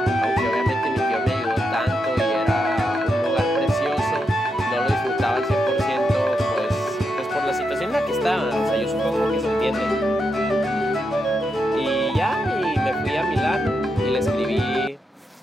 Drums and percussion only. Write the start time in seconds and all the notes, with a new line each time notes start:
0.06 bodhran
0.15 bodhran
0.24 bodhran
0.37 bodhran
0.45 bodhran
0.53 bodhran
0.60 bodhran
0.66 bodhran
0.83 bodhran
0.97 bodhran
1.14 bodhran
1.27 bodhran
1.35 bodhran
1.44 bodhran
1.51 bodhran
1.57 bodhran
1.66 bodhran
1.74 bodhran
1.80 bodhran
1.87 bodhran
2.04 bodhran
2.17 bodhran
2.35 bodhran
2.48 bodhran
2.57 bodhran
2.65 bodhran
2.72 bodhran
2.78 bodhran
2.87 bodhran
2.95 bodhran
3.01 bodhran
3.08 bodhran
3.26 bodhran
3.39 bodhran
3.55 bodhran
3.68 bodhran
3.78 bodhran
3.86 bodhran
3.92 bodhran
3.98 bodhran
4.07 bodhran
4.16 bodhran
4.22 bodhran
4.28 bodhran
4.45 bodhran
4.59 bodhran
4.89 bodhran
4.98 bodhran
5.07 bodhran
5.20 bodhran
5.28 bodhran
5.37 bodhran
5.43 bodhran
5.50 bodhran
5.67 bodhran
5.79 bodhran
5.97 bodhran
6.10 bodhran
6.18 bodhran
6.27 bodhran
6.33 bodhran
6.40 bodhran
6.49 bodhran
6.58 bodhran
6.64 bodhran
6.70 bodhran
6.88 bodhran
7.00 bodhran
7.18 bodhran
12.15 bodhran
12.33 bodhran
12.46 bodhran
12.63 bodhran
12.76 bodhran
12.93 bodhran
13.00 bodhran
13.06 bodhran
13.23 bodhran
13.36 bodhran
13.54 bodhran
13.67 bodhran
13.84 bodhran
13.97 bodhran
14.15 bodhran
14.22 bodhran
14.28 bodhran
14.45 bodhran
14.58 bodhran
14.75 bodhran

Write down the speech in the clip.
aunque obviamente mi tío me ayudó tanto y era un lugar precioso, no lo disfrutaba al 100% pues pues por la situación en la que estaba, o sea, yo supongo que se entiende. Y ya, y me fui a Milano y le escribí.